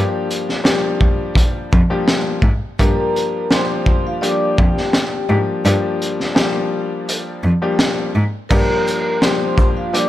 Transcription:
0.00 0.60 F3 medium
0.00 0.60 G3 medium
0.00 0.60 A#3 medium
0.00 0.60 D4 medium
0.00 0.60 G4 loud
0.31 closed hi-hat medium
0.49 snare soft
0.64 1.80 F3 medium
0.64 1.80 G3 medium
0.64 1.80 A#3 medium
0.64 1.80 D4 medium
0.64 1.80 G4 loud
0.64 snare loud
0.64 closed hi-hat medium
1.01 kick medium
1.35 kick medium
1.35 closed hi-hat medium
1.73 1.81 F2 medium
1.73 kick loud
1.90 2.39 F3 medium
1.90 2.39 G3 medium
1.90 2.39 A#3 medium
1.90 2.39 D4 medium
1.90 2.39 G4 loud
2.08 snare loud
2.08 closed hi-hat medium
2.42 2.50 G#2 medium
2.42 kick medium
2.79 2.88 G2 loud
2.79 3.45 F3 medium
2.79 3.46 G3 medium
2.79 3.46 A#3 medium
2.79 3.46 D4 medium
2.79 3.46 G4 loud
2.79 3.46 A#4 loud
2.79 3.47 A#5 medium
2.79 kick loud
2.79 closed hi-hat medium
3.16 closed hi-hat medium
3.51 4.17 F3 medium
3.51 4.17 G3 medium
3.51 4.17 A#3 medium
3.51 4.17 D4 medium
3.51 4.17 G4 loud
3.51 4.04 C5 medium
3.51 4.04 C6 medium
3.51 snare loud
3.51 closed hi-hat medium
3.86 kick medium
4.07 4.21 F4 medium
4.07 4.21 F5 medium
4.21 5.21 F3 medium
4.21 5.22 G3 medium
4.21 5.22 A#3 medium
4.21 5.22 D4 medium
4.21 5.22 G4 loud
4.21 4.54 D5 medium
4.21 4.54 D6 medium
4.21 closed hi-hat medium
4.58 4.67 F2 medium
4.58 5.61 G4 medium
4.58 5.61 G5 medium
4.58 kick loud
4.77 snare soft
4.93 snare loud
4.93 closed hi-hat medium
5.29 5.37 G#2 medium
5.29 5.62 F3 medium
5.29 5.62 G3 medium
5.29 5.62 A#3 medium
5.29 5.62 D4 medium
5.29 5.62 G4 medium
5.65 5.73 G2 loud
5.65 6.31 F3 medium
5.65 6.31 G3 medium
5.65 6.31 A#3 medium
5.65 6.31 D4 medium
5.65 6.31 G4 loud
5.65 closed hi-hat medium
6.02 closed hi-hat medium
6.20 snare soft
6.35 7.51 F3 medium
6.35 7.51 G3 medium
6.35 7.51 A#3 medium
6.35 7.52 D4 medium
6.35 7.52 G4 loud
6.35 snare loud
6.35 closed hi-hat medium
7.09 closed hi-hat medium
7.44 7.52 F2 medium
7.62 8.10 F3 medium
7.62 8.10 G3 medium
7.62 8.10 A#3 medium
7.62 8.10 D4 medium
7.62 8.10 G4 loud
7.79 snare loud
7.79 closed hi-hat medium
8.15 8.23 G#2 medium
8.49 8.59 G2 loud
8.49 9.17 F3 medium
8.49 9.17 G3 medium
8.49 9.17 A#3 medium
8.49 9.17 D4 medium
8.49 9.17 G4 loud
8.49 9.17 A#4 loud
8.49 9.18 A#5 medium
8.49 kick loud
8.49 crash medium
8.88 closed hi-hat medium
8.88 shaker medium
9.22 9.88 F3 medium
9.22 9.88 G3 medium
9.22 9.88 A#3 medium
9.22 9.89 D4 medium
9.22 9.89 G4 loud
9.22 9.74 C5 medium
9.22 9.74 C6 medium
9.22 snare loud
9.22 closed hi-hat medium
9.58 kick medium
9.58 shaker medium
9.77 9.92 F4 medium
9.77 9.91 F5 medium
9.93 10.09 F3 medium
9.93 10.09 G3 medium
9.93 10.09 A#3 medium
9.93 10.09 D4 medium
9.93 10.09 G4 loud
9.93 10.09 D5 medium
9.93 10.09 D6 medium
9.93 closed hi-hat medium

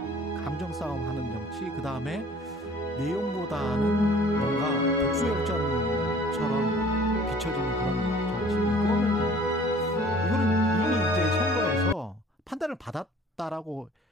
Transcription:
0.02 0.78 E2 soft
0.02 0.42 G#3 soft
0.02 3.08 E4 soft
0.02 0.42 G#4 soft
0.02 0.42 E5 soft
0.02 3.03 G#5 soft
0.44 0.88 B3 soft
0.44 0.88 E4 soft
0.44 0.88 B4 soft
0.87 1.63 E2 soft
0.87 1.30 G#3 soft
0.87 1.30 G#4 soft
0.87 1.31 E5 soft
1.30 1.73 B3 soft
1.30 1.73 E4 soft
1.30 1.73 B4 soft
1.72 2.53 E2 soft
1.72 2.15 G#3 soft
1.72 2.15 G#4 soft
1.72 2.15 E5 soft
2.18 2.63 B3 soft
2.18 2.63 E4 soft
2.18 2.63 B4 soft
2.62 3.39 E2 soft
2.62 3.07 G#3 soft
2.62 3.45 B3 soft
2.62 3.46 B3 soft
2.62 3.07 G#4 soft
2.62 3.46 B4 soft
2.62 3.08 E5 soft
2.62 3.46 B5 soft
3.06 3.49 B3 soft
3.06 3.49 E4 soft
3.06 3.50 B4 soft
3.48 4.28 E2 soft
3.48 4.38 G#3 medium
3.48 4.38 G#4 medium
3.48 6.72 G#4 soft
3.48 9.79 B4 soft
3.48 4.39 G#5 medium
3.48 6.71 E6 soft
3.93 4.78 E4 soft
3.93 4.78 G#4 soft
4.37 5.10 E2 soft
4.37 5.19 C#4 medium
4.37 5.19 C#5 medium
4.37 5.20 C#6 medium
4.79 5.57 E4 soft
4.79 5.57 G#4 soft
5.19 5.89 E2 medium
5.19 6.37 B3 soft
5.19 6.35 B4 medium
5.19 6.38 B5 medium
5.58 6.36 E4 soft
5.58 6.36 G#4 soft
5.97 6.67 E2 soft
6.37 7.14 A3 soft
6.37 7.15 A3 soft
6.37 6.76 E4 soft
6.37 6.76 G#4 soft
6.37 7.16 A4 medium
6.37 7.15 A5 medium
6.75 7.46 B1 medium
6.75 7.16 D#4 soft
6.75 7.15 A4 soft
6.75 8.41 A4 soft
6.75 8.38 D#6 soft
7.15 8.35 F#3 soft
7.15 8.37 F#3 medium
7.15 7.96 D#4 soft
7.15 8.38 F#4 soft
7.15 7.95 A4 soft
7.15 8.37 F#5 medium
7.56 8.28 B1 soft
7.98 8.37 D#4 soft
7.98 8.38 A4 soft
8.36 9.08 E2 medium
8.36 9.17 G#3 medium
8.36 8.76 B3 soft
8.36 9.17 G#4 medium
8.36 8.77 G#4 soft
8.36 9.98 G#4 medium
8.36 9.17 G#5 medium
8.36 9.95 E6 medium
8.77 9.55 B3 soft
8.77 9.55 G#4 soft
9.16 9.87 E2 medium
9.16 9.97 B3 medium
9.16 9.95 B3 medium
9.16 9.95 B4 medium
9.16 9.97 B5 medium
9.56 9.96 B3 soft
9.56 9.96 G#4 soft
9.96 10.73 F#2 medium
9.96 10.81 A3 medium
9.96 10.39 A3 soft
9.96 10.83 A3 medium
9.96 10.39 F#4 soft
9.96 10.82 A4 medium
9.96 11.93 A4 soft
9.96 11.93 C#5 soft
9.96 10.81 A5 medium
9.96 11.93 F#6 soft
10.40 11.22 A3 soft
10.40 11.23 F#4 soft
10.82 11.54 F#2 medium
10.82 11.64 D#4 medium
10.82 11.47 D#4 medium
10.82 11.64 D#5 medium
10.82 11.64 D#6 medium
11.25 11.93 A3 soft
11.25 11.93 F#4 soft
11.64 11.93 F#2 medium
11.64 11.93 C#4 medium
11.64 11.93 C#5 medium
11.64 11.93 C#6 medium

